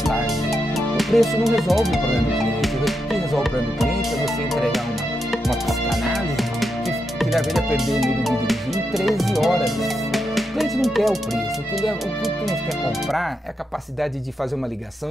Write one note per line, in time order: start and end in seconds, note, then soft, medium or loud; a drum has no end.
0.00 0.03 D3 loud
0.00 7.52 D3 medium
0.00 0.52 D3 medium
0.00 7.52 F3 medium
0.00 0.05 A3 loud
0.00 3.77 A3 medium
0.00 0.06 F4 medium
0.00 3.77 F4 medium
0.00 0.08 D5 loud
0.05 1.42 D1 loud
0.05 0.53 A3 medium
0.05 0.54 F4 medium
0.05 0.55 D5 loud
0.05 0.39 F5 loud
0.05 0.50 A5 loud
0.05 closed hi-hat medium
0.29 open hi-hat medium
0.41 0.74 E5 medium
0.53 0.75 G5 medium
0.53 closed hi-hat medium
0.74 1.39 D3 medium
0.74 1.40 A3 medium
0.74 1.40 F4 medium
0.74 1.20 D5 loud
0.74 1.89 A5 medium
0.74 closed hi-hat medium
0.78 1.41 D5 medium
0.99 snare loud
0.99 closed hi-hat medium
1.23 1.44 E5 medium
1.23 closed hi-hat medium
1.46 1.67 F5 medium
1.46 closed hi-hat medium
1.58 cross-stick medium
1.70 1.92 D2 loud
1.70 1.90 G5 medium
1.70 closed hi-hat medium
1.78 closed hi-hat medium
1.85 closed hi-hat medium
1.91 2.16 D1 loud
1.91 2.16 D3 loud
1.91 2.17 A3 medium
1.91 2.18 F4 medium
1.91 2.26 F5 loud
1.91 2.37 F5 loud
1.96 2.18 D5 loud
2.17 2.39 A1 loud
2.26 2.51 D3 medium
2.26 2.52 A3 medium
2.26 2.53 F4 medium
2.26 2.62 E5 medium
2.31 2.54 D5 medium
2.40 2.63 G5 medium
2.62 3.42 D1 loud
2.62 2.71 D3 medium
2.62 2.71 A3 medium
2.62 2.72 F4 medium
2.62 3.08 D5 medium
2.62 3.77 F5 medium
2.62 snare loud
2.66 2.73 D5 medium
2.73 3.38 D3 medium
2.73 3.39 A3 medium
2.73 3.40 F4 medium
2.78 3.40 D5 medium
2.87 snare loud
3.10 3.30 E5 medium
3.10 cross-stick medium
3.33 3.78 D5 medium
3.46 3.79 D1 loud
3.46 cross-stick loud
3.78 5.17 A#1 loud
3.78 4.27 A#3 loud
3.78 7.52 A#3 medium
3.78 7.52 F4 medium
3.78 4.28 A#4 medium
3.78 4.29 D5 medium
3.78 4.14 F5 medium
3.78 4.25 A#5 medium
3.78 closed hi-hat medium
3.83 4.30 F5 loud
4.04 open hi-hat medium
4.16 4.49 E5 medium
4.28 4.50 A5 medium
4.28 closed hi-hat medium
4.49 5.14 A#3 medium
4.49 5.15 A#4 medium
4.49 4.96 D5 loud
4.49 5.16 D5 medium
4.49 5.64 A#5 medium
4.49 closed hi-hat medium
4.54 5.16 E5 medium
4.75 snare loud
4.75 closed hi-hat medium
4.98 5.18 E5 medium
4.98 closed hi-hat medium
5.21 5.42 F5 medium
5.21 closed hi-hat medium
5.33 cross-stick loud
5.45 5.67 A#1 loud
5.45 5.65 G5 medium
5.45 closed hi-hat medium
5.53 closed hi-hat medium
5.61 closed hi-hat medium
5.66 5.91 A#1 loud
5.66 5.91 A#3 loud
5.66 5.92 A#4 medium
5.66 5.93 D5 medium
5.66 6.01 F5 loud
5.66 6.12 F5 loud
5.66 closed hi-hat medium
5.71 5.93 F5 loud
5.92 6.37 A#1 loud
5.92 open hi-hat medium
6.02 6.26 A#3 medium
6.02 6.27 A#4 medium
6.02 6.28 D5 medium
6.02 6.37 E5 medium
6.06 6.29 F5 medium
6.15 6.37 G5 medium
6.15 closed hi-hat medium
6.37 7.17 A#2 loud
6.37 6.46 A#3 medium
6.37 6.46 A#4 medium
6.37 6.83 D5 medium
6.37 6.47 D5 medium
6.37 7.28 F5 medium
6.37 snare loud
6.37 closed hi-hat medium
6.41 6.48 F5 medium
6.46 7.13 A#3 medium
6.46 7.14 A#4 medium
6.46 closed hi-hat medium
6.51 7.15 D5 medium
6.51 7.15 F5 medium
6.51 closed hi-hat soft
6.62 snare loud
6.62 closed hi-hat medium
6.85 7.06 E5 medium
6.85 closed hi-hat medium
7.09 7.53 D5 medium
7.09 closed hi-hat medium
7.21 7.46 A#2 loud
7.21 cross-stick loud
7.32 7.55 D5 medium
7.32 closed hi-hat medium
7.38 closed hi-hat medium
7.44 7.55 F2 loud
7.44 closed hi-hat medium
7.50 8.03 A3 loud
7.50 closed hi-hat medium
7.55 8.92 A1 loud
7.55 11.27 C#3 medium
7.55 11.27 E3 medium
7.55 11.27 A3 medium
7.55 8.03 A4 loud
7.55 8.04 C#5 medium
7.55 7.89 F5 loud
7.55 8.00 A5 loud
7.55 closed hi-hat medium
7.79 open hi-hat medium
7.91 8.24 E5 medium
8.03 8.25 G5 medium
8.03 closed hi-hat medium
8.24 8.89 A3 medium
8.24 8.90 A4 medium
8.24 8.70 D5 medium
8.24 9.39 A5 medium
8.24 closed hi-hat medium
8.29 8.91 E5 medium
8.50 snare loud
8.50 closed hi-hat medium
8.73 8.93 E5 medium
8.73 closed hi-hat medium
8.96 9.16 F5 medium
8.96 closed hi-hat medium
9.08 cross-stick loud
9.20 9.42 A2 loud
9.20 9.40 G5 medium
9.20 closed hi-hat medium
9.28 closed hi-hat medium
9.36 closed hi-hat medium
9.41 9.66 A3 loud
9.41 9.67 A4 medium
9.41 9.68 C#5 medium
9.41 9.87 E5 loud
9.41 9.76 F5 loud
9.41 closed hi-hat medium
9.45 9.68 E5 loud
9.67 open hi-hat medium
9.76 10.01 A3 medium
9.76 10.02 A4 medium
9.76 10.03 C#5 medium
9.76 10.12 E5 medium
9.80 10.03 E5 medium
9.90 10.13 F5 medium
9.90 closed hi-hat medium
10.11 10.20 A3 medium
10.11 10.21 A4 medium
10.11 10.22 C#5 medium
10.11 10.58 D5 medium
10.11 11.27 E5 medium
10.11 snare medium
10.11 closed hi-hat medium
10.16 10.23 E5 medium
10.23 10.88 A3 medium
10.23 10.89 A4 medium
10.28 10.90 E5 medium
10.37 snare loud
10.37 closed hi-hat medium
10.60 10.81 E5 medium
10.60 cross-stick medium
10.60 closed hi-hat medium
10.84 11.28 C#5 medium
10.84 closed hi-hat medium
10.96 cross-stick loud
11.07 closed hi-hat medium
11.15 closed hi-hat medium
11.23 closed hi-hat medium
11.30 13.12 D3 medium
11.30 13.12 F3 medium
11.30 13.12 A3 medium
11.30 13.12 F4 medium
11.30 11.64 F5 medium
11.30 closed hi-hat medium
11.54 closed hi-hat medium
11.66 11.99 E5 medium
11.78 closed hi-hat medium
12.01 12.45 D5 medium
12.01 closed hi-hat medium
12.25 closed hi-hat medium
12.48 12.68 E5 medium
12.48 closed hi-hat medium
12.71 12.92 F5 medium
12.71 closed hi-hat medium
12.95 13.12 G5 medium
12.95 closed hi-hat medium
13.03 closed hi-hat medium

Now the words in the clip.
tarde. O preço não resolve o problema do cliente. O que resolve o problema do cliente é você entregar uma, uma psicanálise que, que leva ele a perder o medo de dirigir em 13 horas. O cliente não quer o preço. O que, o que o cliente quer comprar é a capacidade de fazer uma ligação